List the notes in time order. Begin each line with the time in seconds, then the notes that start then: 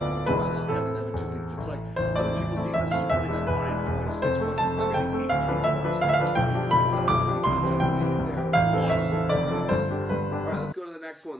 Already playing: D1 D2 B3 D4 F4 D5
0.26 E1 E2 G#3 D4 E4 B4
0.68 A2 C4 E4 A4
1.14 E2
1.58 A1
1.96 A0 A1 C5
2.16 A3 C4 E4 D5
2.36 A0 A1
2.56 A3 C4 E4
2.74 A0 A1 E5
2.91 A3 C4 E4 F5
3.10 E1 E2 E5
3.28 G#3 D4 E4
3.47 E1 E2 B4
3.68 G#3 D4 E4
3.87 E1 E2
4.06 G#3 D4 E4
4.22 F1 F2 C5
4.40 A3 C4 A4
4.58 F1 F2 A5
4.78 A3 C4 A4
4.94 F1 F2 G5
5.13 A3 C4 A4
5.29 D1 D2 F5
5.48 F3 D4 B4
5.64 D1 D2 E5
5.84 F3 D4 B4
6.01 D1 D2 F5
6.09 E5
6.14 F5
6.20 F3 D4 B4
6.35 B0 B1 G5
6.54 F3 D4 G4
6.71 B0 B1 B5
6.92 F3 D4 G4
7.08 B0 B1 D6
7.27 F3 D4 G4
7.44 C1 C2 C6
7.63 E3 C4 G4
7.80 C1 C2 G5
8.00 E3 C4 G4
8.19 C1 C2
8.37 E3 C4 G4
8.53 A0 A1 F5
8.72 E3 C4 A4
8.89 A0 A1 E5
9.11 E3 C4 A4
9.29 F1 F2 D5
9.50 F3 D4 A4
9.69 G1 G2 C5
9.90 D3 D4 G4
10.09 G1 G2 B4
10.32 D3 D4 G4
10.52 G1 G2